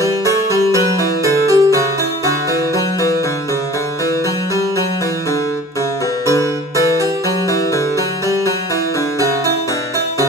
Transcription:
0.00 0.24 G3 medium
0.25 0.49 A3 loud
0.25 0.56 C#5 medium
0.50 0.74 G3 medium
0.74 0.98 F#3 loud
0.74 1.05 B4 medium
0.99 1.23 E3 medium
1.24 1.54 D3 medium
1.24 1.48 A4 medium
1.48 1.72 G4 medium
1.73 2.04 C#3 medium
1.73 1.97 F#4 medium
1.98 2.22 E4 medium
2.23 2.47 D3 medium
2.23 5.71 F#4 medium
2.48 2.72 E3 medium
2.74 2.98 F#3 medium
2.99 3.23 E3 medium
3.24 3.48 D3 medium
3.48 3.73 C#3 medium
3.74 3.98 D3 medium
3.99 4.23 E3 medium
4.24 4.48 F#3 medium
4.50 4.74 G3 medium
4.76 4.99 F#3 medium
5.01 5.25 E3 medium
5.26 5.57 D3 medium
5.76 6.00 C#3 medium
6.01 6.24 B2 medium
6.26 6.56 D3 loud
6.26 6.57 B4 medium
6.75 7.05 E3 loud
6.75 6.98 A4 medium
7.00 9.15 G4 medium
7.24 7.47 F#3 medium
7.48 7.72 E3 medium
7.72 7.96 D3 medium
7.97 8.21 F#3 medium
8.22 8.45 G3 medium
8.46 8.69 F#3 medium
8.70 8.93 E3 medium
8.94 9.18 D3 medium
9.19 9.49 C#3 medium
9.19 9.43 F#4 medium
9.44 9.68 E4 medium
9.68 9.98 B2 medium
9.68 9.92 D4 medium
9.94 10.17 E4 medium
10.18 10.28 C#3 loud
10.18 10.28 F#4 medium

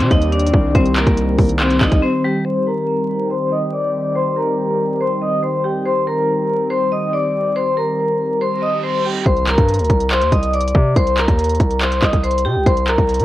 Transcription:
0.00 0.10 C3 loud
0.00 2.42 D#3 medium
0.00 2.41 G3 medium
0.00 2.42 C4 medium
0.00 2.41 G4 medium
0.00 closed hi-hat medium
0.11 0.52 D#2 loud
0.11 0.29 D#4 medium
0.11 0.30 D#5 medium
0.11 kick medium
0.11 closed hi-hat medium
0.22 closed hi-hat medium
0.32 0.72 D4 medium
0.32 0.73 D5 medium
0.32 closed hi-hat soft
0.39 closed hi-hat medium
0.46 closed hi-hat medium
0.53 0.74 C2 loud
0.53 kick loud
0.75 1.05 C2 loud
0.75 0.93 C4 medium
0.75 0.93 C5 medium
0.75 kick loud
0.75 closed hi-hat medium
0.85 closed hi-hat soft
0.96 1.56 A#3 medium
0.96 1.57 A#4 medium
0.96 clap medium
0.96 closed hi-hat medium
1.07 1.37 C2 loud
1.07 kick loud
1.07 closed hi-hat medium
1.17 closed hi-hat medium
1.39 1.79 C2 loud
1.39 kick loud
1.39 open hi-hat medium
1.49 closed hi-hat medium
1.60 1.78 C4 medium
1.60 1.79 C5 medium
1.60 clap loud
1.60 closed hi-hat medium
1.71 closed hi-hat medium
1.81 2.02 C2 loud
1.81 1.99 D#4 medium
1.81 2.00 D#5 medium
1.81 kick medium
1.81 clap medium
1.81 closed hi-hat medium
1.92 kick loud
1.92 closed hi-hat medium
2.02 2.20 C4 medium
2.02 2.21 C5 medium
2.24 2.42 G3 medium
2.24 2.42 G4 medium
2.45 9.22 D#3 medium
2.45 9.22 G3 medium
2.45 5.82 C4 medium
2.45 9.22 G4 medium
2.45 2.63 C5 medium
2.45 2.63 C6 medium
2.66 3.26 A#4 medium
2.66 3.27 A#5 medium
3.30 3.48 C5 medium
3.30 3.49 C6 medium
3.51 3.69 D#5 medium
3.51 3.70 D#6 medium
3.73 4.13 D5 medium
3.73 4.13 D6 medium
4.15 4.33 C5 loud
4.15 4.34 C6 medium
4.36 4.96 A#4 medium
4.36 4.97 A#5 soft
5.01 5.19 C5 medium
5.01 5.19 C6 medium
5.22 5.40 D#5 medium
5.22 5.40 D#6 medium
5.43 5.61 C5 medium
5.43 5.61 C6 medium
5.64 5.82 G4 medium
5.64 5.83 G5 medium
5.85 9.22 C4 medium
5.85 6.03 C5 medium
5.85 6.04 C6 medium
6.07 6.67 A#4 medium
6.07 6.67 A#5 medium
6.70 6.88 C5 medium
6.70 6.89 C6 medium
6.92 7.10 D#5 medium
6.92 7.10 D#6 medium
7.13 7.53 D5 medium
7.13 7.53 D6 medium
7.56 7.74 C5 medium
7.56 7.74 C6 medium
7.77 8.37 A#4 medium
7.77 8.37 A#5 soft
8.41 8.59 C5 medium
8.41 8.59 C6 medium
8.41 reverse cymbal medium
8.62 8.80 D#5 medium
8.62 8.80 D#6 medium
8.83 9.01 C5 medium
8.83 9.02 C6 medium
9.05 9.23 G4 medium
9.05 9.23 G5 medium
9.26 9.57 C2 loud
9.26 9.44 C5 medium
9.26 9.44 C6 medium
9.26 kick loud
9.26 closed hi-hat medium
9.26 impact medium
9.37 closed hi-hat soft
9.47 10.07 A#4 medium
9.47 10.08 A#5 medium
9.47 clap medium
9.47 closed hi-hat medium
9.58 9.81 G2 loud
9.58 kick medium
9.58 closed hi-hat medium
9.68 closed hi-hat medium
9.74 closed hi-hat medium
9.79 9.89 D2 loud
9.79 closed hi-hat medium
9.84 closed hi-hat soft
9.90 10.23 C2 loud
9.90 kick medium
9.90 closed hi-hat medium
10.00 closed hi-hat medium
10.11 10.29 C5 medium
10.11 10.30 C6 medium
10.11 clap loud
10.11 closed hi-hat medium
10.22 10.32 D#2 loud
10.22 closed hi-hat medium
10.32 10.73 C2 loud
10.32 10.50 D#5 medium
10.32 10.51 D#6 medium
10.32 kick medium
10.32 closed hi-hat medium
10.43 closed hi-hat medium
10.54 10.94 D5 medium
10.54 10.94 D6 medium
10.54 closed hi-hat soft
10.61 closed hi-hat medium
10.68 closed hi-hat medium
10.75 10.95 C3 loud
10.75 kick loud
10.96 11.27 C2 loud
10.96 11.14 C5 loud
10.96 11.15 C6 medium
10.96 kick loud
10.96 closed hi-hat medium
11.07 closed hi-hat soft
11.17 11.77 A#4 medium
11.17 11.78 A#5 medium
11.17 clap medium
11.17 closed hi-hat medium
11.28 11.59 D#2 loud
11.28 kick medium
11.28 closed hi-hat medium
11.39 closed hi-hat medium
11.44 closed hi-hat medium
11.49 closed hi-hat medium
11.55 closed hi-hat soft
11.60 12.01 C2 loud
11.60 kick loud
11.60 closed hi-hat medium
11.71 closed hi-hat medium
11.81 11.99 C5 medium
11.81 12.00 C6 medium
11.81 clap loud
11.81 closed hi-hat medium
11.92 closed hi-hat medium
12.02 12.46 C2 loud
12.02 12.20 D#5 medium
12.02 12.21 D#6 medium
12.02 kick medium
12.02 clap medium
12.02 closed hi-hat medium
12.13 kick loud
12.13 closed hi-hat medium
12.23 12.42 C5 medium
12.23 12.42 C6 medium
12.23 closed hi-hat soft
12.31 closed hi-hat medium
12.38 closed hi-hat medium
12.45 12.57 C3 loud
12.45 12.63 G4 medium
12.45 12.63 G5 medium
12.56 12.66 C2 loud
12.66 12.97 C2 loud
12.66 12.84 C5 medium
12.66 12.85 C6 medium
12.66 kick loud
12.66 closed hi-hat medium
12.77 closed hi-hat soft
12.88 13.24 A#4 medium
12.88 13.24 A#5 medium
12.88 clap medium
12.88 closed hi-hat medium
12.98 13.21 C2 loud
12.98 kick medium
12.98 closed hi-hat soft
13.09 closed hi-hat medium
13.14 closed hi-hat medium
13.19 13.24 D#3 loud
13.19 closed hi-hat medium

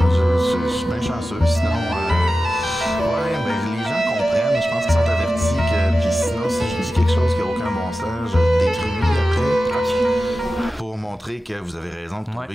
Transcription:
0.00 2.23 A#2 soft
0.00 0.40 A3 medium
0.00 1.00 A#3 medium
0.00 0.18 B3 medium
0.00 1.06 B4 medium
0.00 tabla tin medium
0.00 tabla ge medium
0.19 1.20 B3 medium
0.40 2.85 A3 medium
0.71 tabla te medium
0.89 tabla te medium
1.00 1.62 A#3 medium
1.06 tabla ke medium
1.23 tabla te medium
1.41 1.57 D5 medium
1.41 tabla tin medium
1.41 tabla ge medium
1.58 1.96 D4 medium
1.58 1.72 E5 medium
1.62 3.45 A#3 medium
1.71 1.76 A5 medium
1.75 1.93 G5 medium
1.92 2.13 G4 medium
1.92 2.11 A5 medium
2.10 2.31 A4 medium
2.10 2.29 B5 medium
2.10 tabla na medium
2.10 tabla ge medium
2.23 4.66 A#2 soft
2.28 3.01 B4 medium
2.28 2.46 A#5 medium
2.45 2.64 A5 medium
2.63 2.82 G5 medium
2.81 3.01 E5 medium
2.81 tabla na medium
2.85 5.27 A3 medium
2.99 3.68 E4 medium
2.99 3.18 D5 medium
3.17 3.35 B4 medium
3.34 3.51 G5 medium
3.45 4.06 A#3 medium
3.50 tabla na medium
3.77 3.87 G5 medium
3.85 4.22 E5 medium
3.85 tabla na medium
4.06 5.88 A#3 soft
4.20 4.56 D5 medium
4.20 tabla tin medium
4.54 4.89 E5 medium
4.66 8.76 A#2 medium
4.88 5.07 D5 medium
4.88 tabla na medium
4.88 tabla ge medium
5.06 5.25 E5 medium
5.23 5.57 D5 medium
5.23 tabla te medium
5.27 6.96 A3 medium
5.41 tabla ge soft
5.58 5.85 E5 medium
5.58 tabla na medium
5.58 tabla ge medium
5.85 6.49 A#3 medium
5.85 5.94 E5 medium
5.93 6.24 D5 medium
5.93 tabla ge soft
6.22 6.28 B4 medium
6.26 6.45 A#4 medium
6.26 tabla te medium
6.44 6.62 B4 medium
6.44 tabla te medium
6.49 7.56 A#3 medium
6.60 6.94 A4 medium
6.60 tabla ke medium
6.79 tabla te medium
6.95 9.38 A3 medium
6.95 7.95 B4 medium
6.95 tabla tin medium
6.95 tabla ge medium
7.56 8.18 A#3 soft
7.66 tabla na medium
8.00 tabla na medium
8.18 9.99 A#3 medium
8.33 8.68 B4 medium
8.33 tabla tin medium
8.33 tabla ge medium
8.67 9.02 A4 medium
8.77 10.70 A#2 medium
9.02 9.39 G4 medium
9.02 tabla na medium
9.02 tabla ge medium
9.37 10.70 A3 medium
9.37 9.71 B4 loud
9.37 tabla te medium
9.71 10.36 B4 medium
9.71 tabla na medium
9.99 10.58 A#3 medium
10.05 tabla na medium
10.39 tabla na medium
10.58 10.70 A#3 medium

